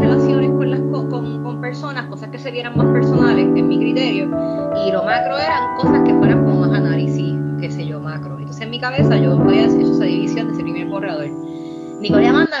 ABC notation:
X:1
M:4/4
L:1/16
Q:"Swing 16ths" 1/4=77
K:D
V:1 name="Felt piano"
[D,A,CF]6 z8 [D,A,CF]2 | [E,B,DG]6 e d e2 f g b2 [E,B,DGa]2 | [D,A,CF]6 z8 [D,A,CF]2 | [E,B,DG]6 z8 [E,B,DG]2 |]